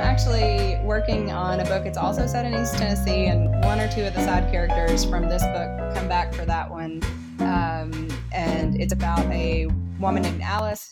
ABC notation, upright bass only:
X:1
M:4/4
L:1/8
Q:"Swing" 1/4=112
K:Ebdor
V:1 name="Upright bass" clef=bass
A,,,4 E,,4 | D,,2 C,,2 A,,,4 | =E,,,4 =B,,,4 | E,,2 =E,,2 B,,,4 |
C,,4 F,,4 |]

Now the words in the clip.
actually working on a book. It's also set in East Tennessee, and one or two of the side characters from this book come back for that one. Um, and it's about a woman named Alice